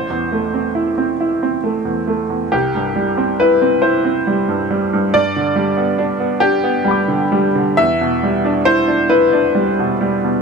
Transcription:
0.00 2.49 A1 soft
0.00 2.08 C5 medium
0.10 0.45 E2 soft
0.32 0.67 A3 soft
0.54 0.89 C4 soft
0.75 1.11 E4 soft
0.98 1.33 C4 soft
1.20 1.55 E4 soft
1.43 1.78 C4 soft
1.64 1.99 A3 soft
1.85 2.21 E2 soft
2.07 2.43 A3 soft
2.30 2.52 E2 soft
2.52 5.10 C2 soft
2.52 3.41 G4 medium
2.75 3.11 G2 soft
2.96 3.32 G3 soft
3.18 3.53 C4 soft
3.40 3.75 E4 soft
3.40 3.84 B4 medium
3.62 3.97 C4 soft
3.82 4.18 E4 soft
3.82 5.13 C5 medium
4.05 4.40 C4 soft
4.27 4.62 G3 soft
4.49 4.84 G2 soft
4.71 5.05 G3 soft
4.93 5.12 G2 soft
5.14 7.76 G2 medium
5.14 6.43 D5 medium
5.36 5.70 D3 soft
5.56 5.91 G3 soft
5.77 6.12 B3 soft
5.98 6.33 D4 medium
6.20 6.55 B3 soft
6.40 6.77 D4 medium
6.40 7.78 G4 medium
6.63 7.00 B3 medium
6.84 7.23 G3 medium
6.84 7.74 G5 soft
6.84 7.76 B5 soft
6.91 7.78 D6 soft
7.08 7.47 D3 medium
7.32 7.70 G3 medium
7.55 7.79 D3 medium
7.77 10.42 E2 medium
7.77 8.65 E5 loud
8.01 8.36 B2 soft
8.23 8.58 G3 soft
8.45 8.79 D4 medium
8.65 9.01 E4 medium
8.65 9.10 C5 loud
8.88 9.23 D4 medium
9.09 9.46 E4 medium
9.09 10.42 B4 medium
9.32 9.69 D4 medium
9.55 9.92 G3 soft
9.79 10.16 B2 soft
10.01 10.38 G3 soft
10.24 10.42 B2 soft

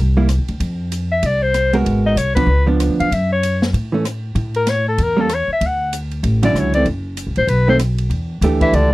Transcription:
0.00 0.36 C2 medium
0.17 0.28 G3 medium
0.17 0.28 A#3 medium
0.17 0.28 E4 medium
0.29 cross-stick medium
0.29 hi-hat pedal soft
0.29 ride medium
0.38 0.48 E2 medium
0.48 0.59 D2 medium
0.48 ride soft
0.60 1.20 F2 medium
0.60 kick soft
0.60 ride medium
0.92 hi-hat pedal medium
0.92 ride medium
1.12 1.27 E5 medium
1.23 1.82 C2 medium
1.23 1.44 D5 medium
1.23 kick soft
1.23 ride medium
1.42 1.74 C5 medium
1.54 cross-stick medium
1.54 hi-hat pedal medium
1.54 ride medium
1.73 2.14 G#3 medium
1.73 2.15 B3 medium
1.73 2.15 F#4 medium
1.73 2.15 A#4 medium
1.73 ride soft
1.85 2.14 G#1 medium
1.85 kick soft
1.85 ride medium
2.06 2.19 D#5 medium
2.15 2.45 C2 medium
2.15 2.34 C#5 medium
2.15 hi-hat pedal medium
2.15 ride medium
2.35 2.47 F3 soft
2.35 2.47 B3 medium
2.35 2.47 D4 medium
2.35 2.65 B4 medium
2.35 kick medium
2.35 ride medium
2.46 2.86 C#2 medium
2.67 3.08 F3 medium
2.67 3.08 B3 medium
2.67 3.09 D4 medium
2.80 cross-stick medium
2.80 hi-hat pedal soft
2.80 ride medium
2.88 2.99 D2 medium
3.00 3.10 F2 medium
3.00 3.15 F5 medium
3.00 ride soft
3.11 3.70 F#2 medium
3.11 3.31 E5 medium
3.11 kick soft
3.11 ride medium
3.32 3.60 C#5 medium
3.43 hi-hat pedal soft
3.43 ride medium
3.62 snare soft
3.73 4.33 A2 medium
3.73 kick soft
3.73 ride medium
3.92 4.03 E3 medium
3.92 4.04 A3 medium
3.92 4.04 C#4 medium
4.05 cross-stick medium
4.05 hi-hat pedal soft
4.05 ride medium
4.35 4.95 A2 medium
4.35 kick soft
4.35 ride soft
4.54 4.71 A#4 medium
4.54 ride soft
4.67 4.87 C#5 medium
4.67 snare soft
4.67 hi-hat pedal soft
4.67 ride medium
4.88 5.04 A4 medium
4.98 5.45 E2 medium
4.98 kick soft
4.98 ride medium
5.02 5.22 A#4 medium
5.17 5.28 G3 medium
5.17 5.29 A#3 medium
5.17 5.29 C#4 medium
5.21 5.36 A4 medium
5.29 cross-stick medium
5.29 hi-hat pedal medium
5.29 ride medium
5.34 5.51 C#5 medium
5.48 muted upright bass stroke soft
5.53 5.68 E5 medium
5.61 6.20 D2 medium
5.61 kick soft
5.61 ride medium
5.66 5.95 F#5 medium
5.93 hi-hat pedal medium
5.93 ride medium
6.11 ride soft
6.23 6.52 A1 medium
6.23 kick soft
6.23 ride medium
6.43 6.72 D3 medium
6.43 6.72 F#3 medium
6.43 6.72 C#4 medium
6.43 6.73 E4 medium
6.43 6.60 D5 medium
6.43 ride medium
6.53 6.83 C#2 medium
6.53 cross-stick medium
6.53 hi-hat pedal soft
6.59 6.74 C#5 medium
6.73 6.85 E3 medium
6.73 6.86 A3 soft
6.73 6.86 C4 medium
6.73 6.85 D5 medium
6.73 ride soft
6.85 7.24 F#1 medium
6.85 kick soft
6.85 ride soft
7.17 hi-hat pedal medium
7.17 ride medium
7.27 7.37 C2 medium
7.36 7.47 A1 medium
7.36 7.50 C5 medium
7.36 ride soft
7.47 8.07 B1 medium
7.47 7.68 B4 medium
7.47 kick soft
7.47 ride medium
7.68 7.79 D#3 medium
7.68 7.79 A3 medium
7.68 7.79 C4 medium
7.68 7.76 C5 medium
7.79 cross-stick medium
7.79 hi-hat pedal medium
7.79 ride medium
7.98 ride soft
8.10 8.41 E2 medium
8.10 kick soft
8.10 ride soft
8.41 8.72 D2 medium
8.41 8.90 E3 medium
8.41 8.89 A3 medium
8.41 8.90 D4 medium
8.41 8.90 G4 medium
8.41 kick soft
8.41 hi-hat pedal soft
8.41 ride medium
8.61 8.77 E3 medium
8.61 8.76 E5 medium
8.61 kick soft
8.61 ride soft
8.73 8.93 C#2 medium
8.73 8.93 D3 medium
8.73 8.93 D5 medium
8.73 kick soft
8.73 ride medium

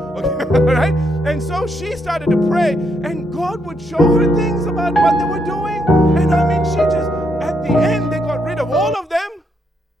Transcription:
0.00 0.48 D#2 soft
0.00 0.51 F#3 soft
0.00 0.51 A#3 soft
0.00 0.52 D#4 soft
0.00 0.25 D#5 soft
0.00 0.57 F5 soft
0.24 0.54 C#5 soft
0.50 3.93 D#2 soft
0.50 3.55 B4 soft
2.27 3.96 F3 soft
2.27 3.96 G#3 soft
2.27 3.96 F4 soft
3.98 5.85 D2 soft
3.98 5.84 F3 soft
3.98 5.85 A#3 soft
3.98 5.85 F4 soft
3.98 4.97 A#4 medium
4.96 5.88 G#5 medium
5.87 7.73 D#2 soft
5.87 7.73 F#3 soft
5.87 7.73 A#3 soft
5.87 7.73 D#4 soft
5.87 6.33 F#5 soft
6.32 6.80 F5 medium
6.78 7.73 D#5 medium
7.69 8.95 A#1 soft
7.74 8.73 D#5 medium
8.72 8.95 D5 soft

